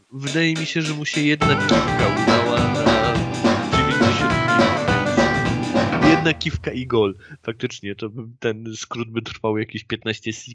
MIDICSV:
0, 0, Header, 1, 7, 480
1, 0, Start_track
1, 0, Key_signature, 1, "major"
1, 0, Tempo, 288323
1, 430, Time_signature, 4, 2, 24, 8
1, 14322, End_track
2, 0, Start_track
2, 0, Title_t, "Tenor saxophone"
2, 0, Program_c, 0, 66
2, 2351, Note_on_c, 0, 69, 105
2, 2630, Note_on_c, 0, 71, 92
2, 2655, Note_off_c, 0, 69, 0
2, 2812, Note_on_c, 0, 69, 93
2, 2836, Note_off_c, 0, 71, 0
2, 3122, Note_on_c, 0, 67, 87
2, 3147, Note_off_c, 0, 69, 0
2, 3315, Note_on_c, 0, 64, 81
2, 3340, Note_off_c, 0, 67, 0
2, 3605, Note_on_c, 0, 67, 97
2, 3630, Note_off_c, 0, 64, 0
2, 3779, Note_off_c, 0, 67, 0
2, 3789, Note_on_c, 0, 64, 88
2, 4091, Note_on_c, 0, 62, 93
2, 4116, Note_off_c, 0, 64, 0
2, 4293, Note_on_c, 0, 59, 100
2, 4318, Note_off_c, 0, 62, 0
2, 4571, Note_on_c, 0, 62, 84
2, 4596, Note_off_c, 0, 59, 0
2, 4756, Note_on_c, 0, 67, 90
2, 4781, Note_off_c, 0, 62, 0
2, 5226, Note_off_c, 0, 67, 0
2, 6197, Note_on_c, 0, 69, 114
2, 6512, Note_on_c, 0, 71, 100
2, 6537, Note_off_c, 0, 69, 0
2, 6695, Note_on_c, 0, 69, 96
2, 6720, Note_off_c, 0, 71, 0
2, 6975, Note_off_c, 0, 69, 0
2, 7002, Note_on_c, 0, 65, 101
2, 7173, Note_on_c, 0, 64, 99
2, 7198, Note_off_c, 0, 65, 0
2, 7445, Note_off_c, 0, 64, 0
2, 7455, Note_on_c, 0, 65, 109
2, 7651, Note_on_c, 0, 64, 96
2, 7676, Note_off_c, 0, 65, 0
2, 7951, Note_on_c, 0, 62, 91
2, 7976, Note_off_c, 0, 64, 0
2, 8110, Note_off_c, 0, 62, 0
2, 8120, Note_on_c, 0, 59, 114
2, 8405, Note_off_c, 0, 59, 0
2, 8418, Note_on_c, 0, 62, 90
2, 8594, Note_off_c, 0, 62, 0
2, 8611, Note_on_c, 0, 67, 93
2, 9068, Note_off_c, 0, 67, 0
2, 10012, Note_on_c, 0, 67, 92
2, 10296, Note_off_c, 0, 67, 0
2, 14322, End_track
3, 0, Start_track
3, 0, Title_t, "Steel-string acoustic guitar"
3, 0, Program_c, 1, 25
3, 2333, Note_on_c, 1, 43, 80
3, 2352, Note_on_c, 1, 50, 70
3, 2357, Note_on_c, 1, 55, 79
3, 2363, Note_on_c, 1, 59, 80
3, 2367, Note_on_c, 1, 62, 78
3, 2368, Note_on_c, 1, 67, 84
3, 2618, Note_off_c, 1, 67, 0
3, 2634, Note_off_c, 1, 62, 0
3, 2638, Note_on_c, 1, 67, 61
3, 2643, Note_off_c, 1, 43, 0
3, 2653, Note_off_c, 1, 50, 0
3, 2654, Note_off_c, 1, 59, 0
3, 2654, Note_on_c, 1, 62, 49
3, 2655, Note_off_c, 1, 55, 0
3, 2674, Note_on_c, 1, 59, 48
3, 2681, Note_on_c, 1, 55, 42
3, 2814, Note_off_c, 1, 55, 0
3, 2829, Note_off_c, 1, 59, 0
3, 2832, Note_off_c, 1, 67, 0
3, 2834, Note_on_c, 1, 55, 63
3, 2840, Note_off_c, 1, 62, 0
3, 2849, Note_on_c, 1, 59, 61
3, 2872, Note_on_c, 1, 62, 62
3, 2873, Note_on_c, 1, 67, 62
3, 3101, Note_off_c, 1, 67, 0
3, 3121, Note_on_c, 1, 67, 57
3, 3123, Note_off_c, 1, 62, 0
3, 3134, Note_off_c, 1, 55, 0
3, 3134, Note_off_c, 1, 59, 0
3, 3143, Note_on_c, 1, 62, 55
3, 3154, Note_on_c, 1, 59, 51
3, 3162, Note_on_c, 1, 55, 46
3, 3294, Note_off_c, 1, 55, 0
3, 3299, Note_off_c, 1, 59, 0
3, 3301, Note_on_c, 1, 43, 74
3, 3314, Note_off_c, 1, 67, 0
3, 3314, Note_on_c, 1, 55, 77
3, 3316, Note_on_c, 1, 50, 82
3, 3317, Note_off_c, 1, 62, 0
3, 3319, Note_on_c, 1, 59, 83
3, 3332, Note_on_c, 1, 67, 88
3, 3337, Note_on_c, 1, 62, 80
3, 3575, Note_off_c, 1, 67, 0
3, 3583, Note_off_c, 1, 62, 0
3, 3595, Note_on_c, 1, 67, 59
3, 3597, Note_off_c, 1, 59, 0
3, 3603, Note_on_c, 1, 62, 56
3, 3608, Note_off_c, 1, 43, 0
3, 3615, Note_off_c, 1, 55, 0
3, 3616, Note_off_c, 1, 50, 0
3, 3617, Note_on_c, 1, 59, 47
3, 3642, Note_on_c, 1, 55, 44
3, 3759, Note_off_c, 1, 55, 0
3, 3771, Note_off_c, 1, 59, 0
3, 3779, Note_on_c, 1, 55, 58
3, 3784, Note_off_c, 1, 62, 0
3, 3791, Note_on_c, 1, 59, 59
3, 3792, Note_off_c, 1, 67, 0
3, 3804, Note_on_c, 1, 62, 62
3, 3820, Note_on_c, 1, 67, 57
3, 4065, Note_off_c, 1, 67, 0
3, 4072, Note_off_c, 1, 62, 0
3, 4085, Note_on_c, 1, 67, 53
3, 4087, Note_off_c, 1, 55, 0
3, 4092, Note_on_c, 1, 62, 48
3, 4093, Note_off_c, 1, 59, 0
3, 4112, Note_on_c, 1, 59, 47
3, 4130, Note_on_c, 1, 55, 42
3, 4248, Note_off_c, 1, 55, 0
3, 4258, Note_off_c, 1, 59, 0
3, 4259, Note_off_c, 1, 62, 0
3, 4260, Note_off_c, 1, 67, 0
3, 4260, Note_on_c, 1, 43, 72
3, 4266, Note_on_c, 1, 50, 77
3, 4268, Note_on_c, 1, 55, 82
3, 4278, Note_on_c, 1, 59, 86
3, 4279, Note_on_c, 1, 62, 81
3, 4280, Note_on_c, 1, 67, 85
3, 4514, Note_off_c, 1, 67, 0
3, 4534, Note_on_c, 1, 67, 53
3, 4544, Note_off_c, 1, 62, 0
3, 4545, Note_off_c, 1, 59, 0
3, 4560, Note_off_c, 1, 55, 0
3, 4564, Note_on_c, 1, 62, 45
3, 4565, Note_on_c, 1, 59, 47
3, 4568, Note_off_c, 1, 43, 0
3, 4571, Note_off_c, 1, 50, 0
3, 4580, Note_on_c, 1, 55, 46
3, 4703, Note_off_c, 1, 55, 0
3, 4716, Note_off_c, 1, 59, 0
3, 4723, Note_on_c, 1, 55, 60
3, 4734, Note_off_c, 1, 62, 0
3, 4736, Note_on_c, 1, 59, 69
3, 4742, Note_off_c, 1, 67, 0
3, 4754, Note_on_c, 1, 62, 64
3, 4763, Note_on_c, 1, 67, 60
3, 5014, Note_off_c, 1, 67, 0
3, 5031, Note_off_c, 1, 62, 0
3, 5034, Note_on_c, 1, 67, 55
3, 5039, Note_off_c, 1, 55, 0
3, 5042, Note_off_c, 1, 59, 0
3, 5051, Note_on_c, 1, 62, 50
3, 5062, Note_on_c, 1, 59, 50
3, 5082, Note_on_c, 1, 55, 47
3, 5211, Note_off_c, 1, 55, 0
3, 5220, Note_off_c, 1, 62, 0
3, 5221, Note_off_c, 1, 59, 0
3, 5223, Note_on_c, 1, 43, 73
3, 5231, Note_on_c, 1, 55, 81
3, 5232, Note_off_c, 1, 67, 0
3, 5233, Note_on_c, 1, 50, 76
3, 5240, Note_on_c, 1, 62, 80
3, 5241, Note_on_c, 1, 59, 73
3, 5249, Note_on_c, 1, 67, 83
3, 5487, Note_off_c, 1, 67, 0
3, 5506, Note_off_c, 1, 62, 0
3, 5506, Note_on_c, 1, 67, 57
3, 5515, Note_off_c, 1, 59, 0
3, 5526, Note_on_c, 1, 62, 57
3, 5529, Note_off_c, 1, 43, 0
3, 5533, Note_off_c, 1, 55, 0
3, 5534, Note_off_c, 1, 50, 0
3, 5535, Note_on_c, 1, 59, 54
3, 5552, Note_on_c, 1, 55, 49
3, 5677, Note_off_c, 1, 55, 0
3, 5684, Note_off_c, 1, 59, 0
3, 5697, Note_on_c, 1, 55, 61
3, 5699, Note_off_c, 1, 62, 0
3, 5704, Note_on_c, 1, 59, 71
3, 5707, Note_off_c, 1, 67, 0
3, 5719, Note_on_c, 1, 62, 70
3, 5731, Note_on_c, 1, 67, 73
3, 5975, Note_off_c, 1, 67, 0
3, 5995, Note_off_c, 1, 62, 0
3, 5995, Note_on_c, 1, 67, 61
3, 6006, Note_off_c, 1, 55, 0
3, 6009, Note_off_c, 1, 59, 0
3, 6015, Note_on_c, 1, 62, 57
3, 6026, Note_on_c, 1, 59, 52
3, 6045, Note_on_c, 1, 55, 48
3, 6178, Note_on_c, 1, 50, 76
3, 6185, Note_off_c, 1, 55, 0
3, 6186, Note_off_c, 1, 59, 0
3, 6191, Note_off_c, 1, 67, 0
3, 6191, Note_on_c, 1, 54, 76
3, 6193, Note_on_c, 1, 60, 80
3, 6194, Note_off_c, 1, 62, 0
3, 6210, Note_on_c, 1, 69, 89
3, 6214, Note_on_c, 1, 62, 85
3, 6467, Note_off_c, 1, 69, 0
3, 6486, Note_off_c, 1, 50, 0
3, 6487, Note_on_c, 1, 69, 58
3, 6490, Note_off_c, 1, 62, 0
3, 6492, Note_off_c, 1, 54, 0
3, 6493, Note_off_c, 1, 60, 0
3, 6510, Note_on_c, 1, 62, 50
3, 6537, Note_on_c, 1, 60, 45
3, 6653, Note_on_c, 1, 54, 58
3, 6654, Note_off_c, 1, 60, 0
3, 6674, Note_on_c, 1, 60, 61
3, 6677, Note_off_c, 1, 62, 0
3, 6677, Note_off_c, 1, 69, 0
3, 6697, Note_on_c, 1, 62, 60
3, 6704, Note_on_c, 1, 69, 72
3, 6934, Note_off_c, 1, 69, 0
3, 6954, Note_on_c, 1, 69, 61
3, 6963, Note_off_c, 1, 54, 0
3, 6964, Note_off_c, 1, 62, 0
3, 6973, Note_off_c, 1, 60, 0
3, 6984, Note_on_c, 1, 62, 53
3, 7004, Note_on_c, 1, 60, 53
3, 7144, Note_off_c, 1, 60, 0
3, 7149, Note_off_c, 1, 62, 0
3, 7149, Note_off_c, 1, 69, 0
3, 7149, Note_on_c, 1, 50, 73
3, 7150, Note_on_c, 1, 54, 78
3, 7164, Note_on_c, 1, 60, 84
3, 7169, Note_on_c, 1, 62, 82
3, 7183, Note_on_c, 1, 69, 77
3, 7438, Note_off_c, 1, 69, 0
3, 7450, Note_off_c, 1, 50, 0
3, 7450, Note_off_c, 1, 54, 0
3, 7457, Note_off_c, 1, 60, 0
3, 7458, Note_on_c, 1, 69, 58
3, 7460, Note_off_c, 1, 62, 0
3, 7484, Note_on_c, 1, 62, 55
3, 7500, Note_on_c, 1, 60, 49
3, 7634, Note_on_c, 1, 54, 59
3, 7640, Note_off_c, 1, 60, 0
3, 7641, Note_off_c, 1, 69, 0
3, 7643, Note_off_c, 1, 62, 0
3, 7660, Note_on_c, 1, 60, 68
3, 7663, Note_on_c, 1, 62, 69
3, 7680, Note_on_c, 1, 69, 67
3, 7886, Note_off_c, 1, 69, 0
3, 7901, Note_off_c, 1, 62, 0
3, 7906, Note_on_c, 1, 69, 54
3, 7921, Note_on_c, 1, 62, 52
3, 7928, Note_off_c, 1, 60, 0
3, 7931, Note_off_c, 1, 54, 0
3, 7948, Note_on_c, 1, 60, 43
3, 8101, Note_on_c, 1, 43, 78
3, 8104, Note_off_c, 1, 69, 0
3, 8112, Note_off_c, 1, 62, 0
3, 8117, Note_on_c, 1, 50, 69
3, 8118, Note_off_c, 1, 60, 0
3, 8118, Note_on_c, 1, 55, 75
3, 8125, Note_on_c, 1, 59, 81
3, 8130, Note_on_c, 1, 62, 84
3, 8134, Note_on_c, 1, 67, 88
3, 8388, Note_off_c, 1, 67, 0
3, 8405, Note_off_c, 1, 43, 0
3, 8405, Note_off_c, 1, 62, 0
3, 8408, Note_on_c, 1, 67, 54
3, 8412, Note_off_c, 1, 50, 0
3, 8413, Note_off_c, 1, 55, 0
3, 8416, Note_off_c, 1, 59, 0
3, 8425, Note_on_c, 1, 62, 51
3, 8441, Note_on_c, 1, 59, 46
3, 8445, Note_on_c, 1, 55, 42
3, 8569, Note_off_c, 1, 55, 0
3, 8585, Note_off_c, 1, 59, 0
3, 8589, Note_on_c, 1, 55, 60
3, 8594, Note_off_c, 1, 67, 0
3, 8603, Note_off_c, 1, 62, 0
3, 8605, Note_on_c, 1, 59, 59
3, 8620, Note_on_c, 1, 62, 58
3, 8637, Note_on_c, 1, 67, 64
3, 8858, Note_off_c, 1, 67, 0
3, 8873, Note_off_c, 1, 62, 0
3, 8878, Note_on_c, 1, 67, 56
3, 8887, Note_off_c, 1, 55, 0
3, 8893, Note_on_c, 1, 62, 56
3, 8895, Note_off_c, 1, 59, 0
3, 8919, Note_on_c, 1, 59, 46
3, 8924, Note_on_c, 1, 55, 51
3, 9055, Note_off_c, 1, 55, 0
3, 9068, Note_off_c, 1, 59, 0
3, 9068, Note_off_c, 1, 62, 0
3, 9069, Note_off_c, 1, 67, 0
3, 9073, Note_on_c, 1, 43, 80
3, 9074, Note_on_c, 1, 50, 78
3, 9075, Note_on_c, 1, 55, 74
3, 9088, Note_on_c, 1, 59, 76
3, 9088, Note_on_c, 1, 62, 79
3, 9098, Note_on_c, 1, 67, 86
3, 9326, Note_off_c, 1, 67, 0
3, 9338, Note_off_c, 1, 62, 0
3, 9346, Note_on_c, 1, 67, 58
3, 9352, Note_off_c, 1, 59, 0
3, 9358, Note_on_c, 1, 62, 61
3, 9369, Note_off_c, 1, 43, 0
3, 9370, Note_off_c, 1, 50, 0
3, 9370, Note_off_c, 1, 55, 0
3, 9372, Note_on_c, 1, 59, 54
3, 9395, Note_on_c, 1, 55, 53
3, 9511, Note_off_c, 1, 55, 0
3, 9531, Note_on_c, 1, 55, 67
3, 9534, Note_off_c, 1, 59, 0
3, 9542, Note_off_c, 1, 67, 0
3, 9548, Note_off_c, 1, 62, 0
3, 9554, Note_on_c, 1, 59, 66
3, 9565, Note_on_c, 1, 62, 67
3, 9573, Note_on_c, 1, 67, 72
3, 9829, Note_off_c, 1, 67, 0
3, 9834, Note_off_c, 1, 62, 0
3, 9837, Note_off_c, 1, 55, 0
3, 9849, Note_off_c, 1, 59, 0
3, 9849, Note_on_c, 1, 67, 54
3, 9854, Note_on_c, 1, 62, 59
3, 9868, Note_on_c, 1, 59, 49
3, 9893, Note_on_c, 1, 55, 53
3, 10012, Note_off_c, 1, 55, 0
3, 10020, Note_on_c, 1, 43, 84
3, 10028, Note_off_c, 1, 59, 0
3, 10028, Note_on_c, 1, 50, 88
3, 10032, Note_on_c, 1, 55, 89
3, 10033, Note_off_c, 1, 67, 0
3, 10035, Note_off_c, 1, 62, 0
3, 10048, Note_on_c, 1, 59, 87
3, 10054, Note_on_c, 1, 62, 84
3, 10064, Note_on_c, 1, 67, 88
3, 10262, Note_off_c, 1, 43, 0
3, 10266, Note_off_c, 1, 50, 0
3, 10268, Note_off_c, 1, 55, 0
3, 10276, Note_off_c, 1, 59, 0
3, 10279, Note_off_c, 1, 62, 0
3, 10284, Note_off_c, 1, 67, 0
3, 14322, End_track
4, 0, Start_track
4, 0, Title_t, "Clean electric guitar"
4, 0, Program_c, 2, 27
4, 2352, Note_on_c, 2, 43, 85
4, 2353, Note_on_c, 2, 50, 91
4, 2814, Note_off_c, 2, 43, 0
4, 2821, Note_off_c, 2, 50, 0
4, 2834, Note_on_c, 2, 43, 88
4, 2841, Note_on_c, 2, 50, 91
4, 3282, Note_off_c, 2, 43, 0
4, 3285, Note_off_c, 2, 50, 0
4, 3336, Note_on_c, 2, 43, 92
4, 3341, Note_on_c, 2, 52, 101
4, 3783, Note_off_c, 2, 43, 0
4, 3790, Note_off_c, 2, 52, 0
4, 3803, Note_on_c, 2, 43, 90
4, 3810, Note_on_c, 2, 52, 91
4, 4247, Note_off_c, 2, 43, 0
4, 4251, Note_off_c, 2, 52, 0
4, 4293, Note_on_c, 2, 43, 88
4, 4301, Note_on_c, 2, 50, 94
4, 4756, Note_off_c, 2, 43, 0
4, 4760, Note_off_c, 2, 50, 0
4, 4776, Note_on_c, 2, 43, 96
4, 4780, Note_on_c, 2, 50, 101
4, 5213, Note_off_c, 2, 43, 0
4, 5215, Note_off_c, 2, 50, 0
4, 5239, Note_on_c, 2, 43, 98
4, 5247, Note_on_c, 2, 52, 99
4, 5698, Note_off_c, 2, 43, 0
4, 5699, Note_off_c, 2, 52, 0
4, 5718, Note_on_c, 2, 43, 96
4, 5719, Note_on_c, 2, 52, 103
4, 6164, Note_off_c, 2, 43, 0
4, 6164, Note_off_c, 2, 52, 0
4, 6192, Note_on_c, 2, 50, 90
4, 6198, Note_on_c, 2, 57, 91
4, 6657, Note_off_c, 2, 50, 0
4, 6663, Note_off_c, 2, 57, 0
4, 6677, Note_on_c, 2, 50, 90
4, 6683, Note_on_c, 2, 57, 92
4, 7122, Note_off_c, 2, 50, 0
4, 7125, Note_off_c, 2, 57, 0
4, 7164, Note_on_c, 2, 59, 94
4, 7165, Note_on_c, 2, 50, 81
4, 7623, Note_off_c, 2, 50, 0
4, 7640, Note_off_c, 2, 59, 0
4, 7643, Note_on_c, 2, 50, 81
4, 7660, Note_on_c, 2, 59, 98
4, 8083, Note_off_c, 2, 50, 0
4, 8092, Note_off_c, 2, 59, 0
4, 8116, Note_on_c, 2, 43, 83
4, 8125, Note_on_c, 2, 50, 100
4, 8573, Note_off_c, 2, 50, 0
4, 8577, Note_off_c, 2, 43, 0
4, 8593, Note_on_c, 2, 50, 100
4, 8597, Note_on_c, 2, 43, 86
4, 9036, Note_off_c, 2, 50, 0
4, 9039, Note_off_c, 2, 43, 0
4, 9067, Note_on_c, 2, 43, 87
4, 9074, Note_on_c, 2, 52, 95
4, 9535, Note_off_c, 2, 43, 0
4, 9544, Note_off_c, 2, 52, 0
4, 9555, Note_on_c, 2, 43, 83
4, 9564, Note_on_c, 2, 52, 97
4, 9993, Note_off_c, 2, 52, 0
4, 9996, Note_off_c, 2, 43, 0
4, 9999, Note_on_c, 2, 55, 91
4, 10016, Note_on_c, 2, 59, 91
4, 10020, Note_on_c, 2, 62, 107
4, 10029, Note_on_c, 2, 67, 98
4, 10034, Note_on_c, 2, 71, 103
4, 10252, Note_off_c, 2, 55, 0
4, 10260, Note_off_c, 2, 59, 0
4, 10262, Note_off_c, 2, 62, 0
4, 10267, Note_off_c, 2, 67, 0
4, 10269, Note_off_c, 2, 71, 0
4, 14322, End_track
5, 0, Start_track
5, 0, Title_t, "Upright bass"
5, 0, Program_c, 3, 32
5, 2356, Note_on_c, 3, 31, 90
5, 2576, Note_off_c, 3, 31, 0
5, 2835, Note_on_c, 3, 36, 89
5, 3056, Note_off_c, 3, 36, 0
5, 3601, Note_on_c, 3, 35, 80
5, 3744, Note_off_c, 3, 35, 0
5, 3793, Note_on_c, 3, 31, 91
5, 4015, Note_off_c, 3, 31, 0
5, 4279, Note_on_c, 3, 31, 99
5, 4499, Note_off_c, 3, 31, 0
5, 4763, Note_on_c, 3, 36, 87
5, 4982, Note_off_c, 3, 36, 0
5, 5549, Note_on_c, 3, 35, 81
5, 5681, Note_off_c, 3, 35, 0
5, 5731, Note_on_c, 3, 31, 91
5, 5946, Note_off_c, 3, 31, 0
5, 6210, Note_on_c, 3, 38, 96
5, 6425, Note_off_c, 3, 38, 0
5, 6693, Note_on_c, 3, 43, 93
5, 6907, Note_off_c, 3, 43, 0
5, 7160, Note_on_c, 3, 45, 93
5, 7378, Note_off_c, 3, 45, 0
5, 7456, Note_on_c, 3, 42, 86
5, 7591, Note_off_c, 3, 42, 0
5, 7645, Note_on_c, 3, 30, 95
5, 7860, Note_off_c, 3, 30, 0
5, 8120, Note_on_c, 3, 31, 93
5, 8337, Note_off_c, 3, 31, 0
5, 8591, Note_on_c, 3, 36, 84
5, 8810, Note_off_c, 3, 36, 0
5, 9365, Note_on_c, 3, 35, 78
5, 9503, Note_off_c, 3, 35, 0
5, 9566, Note_on_c, 3, 31, 93
5, 9779, Note_off_c, 3, 31, 0
5, 14322, End_track
6, 0, Start_track
6, 0, Title_t, "Muted upright bass strokes"
6, 4092, Note_on_c, 9, 29, 70
6, 4258, Note_off_c, 9, 29, 0
6, 6499, Note_on_c, 9, 29, 71
6, 6666, Note_off_c, 9, 29, 0
6, 8415, Note_on_c, 9, 29, 70
6, 8582, Note_off_c, 9, 29, 0
6, 9854, Note_on_c, 9, 29, 68
6, 10021, Note_off_c, 9, 29, 0
6, 14322, End_track
7, 0, Start_track
7, 0, Title_t, "Drums"
7, 438, Note_on_c, 9, 42, 59
7, 604, Note_off_c, 9, 42, 0
7, 917, Note_on_c, 9, 42, 51
7, 1083, Note_off_c, 9, 42, 0
7, 1404, Note_on_c, 9, 42, 57
7, 1571, Note_off_c, 9, 42, 0
7, 1883, Note_on_c, 9, 42, 62
7, 2049, Note_off_c, 9, 42, 0
7, 2355, Note_on_c, 9, 42, 80
7, 2357, Note_on_c, 9, 36, 107
7, 2521, Note_off_c, 9, 42, 0
7, 2523, Note_off_c, 9, 36, 0
7, 2660, Note_on_c, 9, 42, 63
7, 2826, Note_off_c, 9, 42, 0
7, 2841, Note_on_c, 9, 38, 105
7, 2841, Note_on_c, 9, 42, 77
7, 3007, Note_off_c, 9, 38, 0
7, 3007, Note_off_c, 9, 42, 0
7, 3122, Note_on_c, 9, 42, 72
7, 3130, Note_on_c, 9, 36, 84
7, 3288, Note_off_c, 9, 42, 0
7, 3297, Note_off_c, 9, 36, 0
7, 3307, Note_on_c, 9, 42, 95
7, 3316, Note_on_c, 9, 36, 116
7, 3473, Note_off_c, 9, 42, 0
7, 3482, Note_off_c, 9, 36, 0
7, 3607, Note_on_c, 9, 42, 65
7, 3774, Note_off_c, 9, 42, 0
7, 3782, Note_on_c, 9, 38, 122
7, 3782, Note_on_c, 9, 42, 89
7, 3949, Note_off_c, 9, 38, 0
7, 3949, Note_off_c, 9, 42, 0
7, 4089, Note_on_c, 9, 42, 62
7, 4256, Note_off_c, 9, 42, 0
7, 4281, Note_on_c, 9, 36, 105
7, 4281, Note_on_c, 9, 42, 84
7, 4448, Note_off_c, 9, 36, 0
7, 4448, Note_off_c, 9, 42, 0
7, 4565, Note_on_c, 9, 42, 65
7, 4732, Note_off_c, 9, 42, 0
7, 4759, Note_on_c, 9, 38, 109
7, 4759, Note_on_c, 9, 42, 80
7, 4925, Note_off_c, 9, 38, 0
7, 4925, Note_off_c, 9, 42, 0
7, 5058, Note_on_c, 9, 36, 80
7, 5060, Note_on_c, 9, 42, 61
7, 5225, Note_off_c, 9, 36, 0
7, 5227, Note_off_c, 9, 42, 0
7, 5245, Note_on_c, 9, 42, 82
7, 5247, Note_on_c, 9, 36, 113
7, 5412, Note_off_c, 9, 42, 0
7, 5414, Note_off_c, 9, 36, 0
7, 5553, Note_on_c, 9, 42, 61
7, 5719, Note_off_c, 9, 42, 0
7, 5730, Note_on_c, 9, 38, 122
7, 5730, Note_on_c, 9, 42, 84
7, 5897, Note_off_c, 9, 38, 0
7, 5897, Note_off_c, 9, 42, 0
7, 6034, Note_on_c, 9, 42, 56
7, 6200, Note_off_c, 9, 42, 0
7, 6202, Note_on_c, 9, 42, 80
7, 6206, Note_on_c, 9, 36, 107
7, 6368, Note_off_c, 9, 42, 0
7, 6372, Note_off_c, 9, 36, 0
7, 6497, Note_on_c, 9, 42, 66
7, 6664, Note_off_c, 9, 42, 0
7, 6667, Note_on_c, 9, 38, 112
7, 6667, Note_on_c, 9, 42, 75
7, 6833, Note_off_c, 9, 38, 0
7, 6833, Note_off_c, 9, 42, 0
7, 6965, Note_on_c, 9, 42, 67
7, 6975, Note_on_c, 9, 36, 76
7, 7132, Note_off_c, 9, 42, 0
7, 7141, Note_off_c, 9, 36, 0
7, 7156, Note_on_c, 9, 42, 83
7, 7160, Note_on_c, 9, 36, 119
7, 7323, Note_off_c, 9, 42, 0
7, 7327, Note_off_c, 9, 36, 0
7, 7454, Note_on_c, 9, 42, 68
7, 7620, Note_off_c, 9, 42, 0
7, 7631, Note_on_c, 9, 38, 118
7, 7631, Note_on_c, 9, 42, 90
7, 7797, Note_off_c, 9, 38, 0
7, 7797, Note_off_c, 9, 42, 0
7, 7935, Note_on_c, 9, 42, 61
7, 8101, Note_off_c, 9, 42, 0
7, 8119, Note_on_c, 9, 42, 90
7, 8120, Note_on_c, 9, 36, 112
7, 8285, Note_off_c, 9, 42, 0
7, 8286, Note_off_c, 9, 36, 0
7, 8424, Note_on_c, 9, 42, 69
7, 8590, Note_off_c, 9, 42, 0
7, 8610, Note_on_c, 9, 38, 99
7, 8610, Note_on_c, 9, 42, 72
7, 8777, Note_off_c, 9, 38, 0
7, 8777, Note_off_c, 9, 42, 0
7, 8894, Note_on_c, 9, 36, 76
7, 8895, Note_on_c, 9, 42, 65
7, 9060, Note_off_c, 9, 36, 0
7, 9062, Note_off_c, 9, 42, 0
7, 9078, Note_on_c, 9, 36, 114
7, 9082, Note_on_c, 9, 42, 83
7, 9245, Note_off_c, 9, 36, 0
7, 9248, Note_off_c, 9, 42, 0
7, 9367, Note_on_c, 9, 42, 61
7, 9534, Note_off_c, 9, 42, 0
7, 9557, Note_on_c, 9, 38, 68
7, 9723, Note_off_c, 9, 38, 0
7, 9857, Note_on_c, 9, 43, 77
7, 10024, Note_off_c, 9, 43, 0
7, 10034, Note_on_c, 9, 36, 96
7, 10036, Note_on_c, 9, 38, 98
7, 10200, Note_off_c, 9, 36, 0
7, 10202, Note_off_c, 9, 38, 0
7, 14322, End_track
0, 0, End_of_file